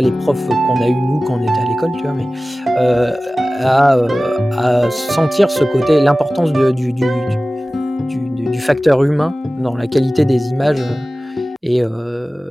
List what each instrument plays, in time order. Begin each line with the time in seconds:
0.02 steel-string acoustic guitar D2 D3 F#3 C4 F#4
0.51 steel-string acoustic guitar C4, resonator guitar played with a steel bar A5
0.75 steel-string acoustic guitar D3, resonator guitar played with a steel bar G#5
1.21 steel-string acoustic guitar F#4
1.47 steel-string acoustic guitar A2, resonator guitar played with a steel bar A5
1.93 steel-string acoustic guitar C4
2.19 steel-string acoustic guitar D3
2.66 steel-string acoustic guitar F#4, resonator guitar played with a steel bar F5
2.93 steel-string acoustic guitar D2
3.37 steel-string acoustic guitar C4, resonator guitar played with a steel bar F#5
3.64 steel-string acoustic guitar D3
4.09 steel-string acoustic guitar F#4, resonator guitar played with a steel bar D5
4.38 steel-string acoustic guitar A2
4.83 steel-string acoustic guitar A3, resonator guitar played with a steel bar C5
4.97 steel-string acoustic guitar C4
5.09 steel-string acoustic guitar D3, resonator guitar played with a steel bar D5
5.56 steel-string acoustic guitar F#4, resonator guitar played with a steel bar C5
5.82 steel-string acoustic guitar D2, resonator guitar played with a steel bar D5
6.30 steel-string acoustic guitar C4
6.54 steel-string acoustic guitar D3, resonator guitar played with a steel bar D5
7.01 steel-string acoustic guitar F#4, resonator guitar played with a steel bar C5
7.27 steel-string acoustic guitar A2
7.73 steel-string acoustic guitar C4
7.99 steel-string acoustic guitar D3
8.46 steel-string acoustic guitar F#4
8.71 steel-string acoustic guitar D2
9.19 steel-string acoustic guitar C4
9.44 steel-string acoustic guitar D3
9.92 steel-string acoustic guitar F#4
10.17 steel-string acoustic guitar A2
10.63 steel-string acoustic guitar A3
10.76 steel-string acoustic guitar C4
10.89 steel-string acoustic guitar D3
11.37 steel-string acoustic guitar F#4